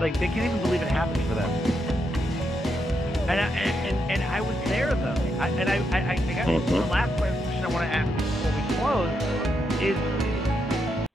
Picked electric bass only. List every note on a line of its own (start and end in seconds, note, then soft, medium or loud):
0.15 0.30 E1 medium
0.40 0.56 E1 medium
0.65 0.80 E1 loud
0.90 1.05 E1 medium
1.15 1.31 E1 loud
1.40 1.56 A1 medium
1.66 1.81 E1 loud
1.90 2.06 E1 medium
2.15 2.30 E1 medium
2.41 2.56 E1 medium
2.66 2.81 E1 medium
2.90 3.06 E1 medium
3.15 3.31 E1 medium
3.41 3.57 E1 medium
3.67 3.82 E1 medium
3.90 4.06 A1 medium
4.15 4.31 B1 medium
4.42 4.57 B1 medium
4.67 4.82 B1 medium
4.91 5.07 B1 medium
5.16 5.32 B1 loud
5.43 5.58 E2 medium
5.67 5.83 B1 medium
5.92 6.08 B1 medium
6.17 6.33 B1 medium
6.43 6.58 B1 medium
6.69 6.84 B1 medium
6.93 7.09 B1 medium
7.18 7.34 B1 loud
7.45 7.60 B1 medium
7.70 7.85 B1 medium
7.95 8.10 B1 medium
8.20 8.35 G#1 medium
8.44 8.59 G#1 medium
8.70 8.85 G#1 loud
8.95 9.10 G#1 medium
9.21 9.35 G#1 loud
9.45 9.60 D#2 medium
9.71 9.86 G#1 loud
9.96 10.20 G#1 medium
10.20 10.36 A1 medium
10.45 10.60 A1 medium
10.71 10.86 A1 loud
10.97 11.06 A1 medium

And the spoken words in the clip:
Like, they can't even believe it happened for them. And I, and and I was there though. I, and I, I I guess Mhm. the last question I want to ask before we close is, is,